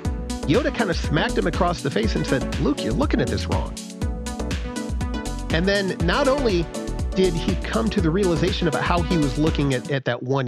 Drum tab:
HH |x-oxx-oxx-oxx-ox|xooxx-oxx-oxx-ox|x-oxx-oxx-oxx-ox|xooxxxoxxxoxxxox|
SH |x-xxx-xxx-xxxxxx|x-xxx-xxx-xxxxxx|x-xxx-xxx-xxxxxx|xxxxx-xxx-xxxxxx|
SD |----o-------o---|----o-------o---|----o-------o---|----o-------o---|
CG |-Oo--O----o----O|-Oo--O----o-o---|-Oo--O----o----O|-Oo--O----o-o---|
BD |o---o--oo---o---|o---o---o---o---|o---o--oo---o---|o---o---o---o---|

HH |x-oxx-oxx-oxx-ox|
SH |x-xxx-xxx-xxxxxx|
SD |----o-------o---|
CG |-Oo--O----o----O|
BD |o---o--oo---o---|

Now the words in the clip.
Yoda kind of smacked him across the face and said, Luke, you're looking at this wrong. And then not only did he come to the realization about how he was looking at, at that one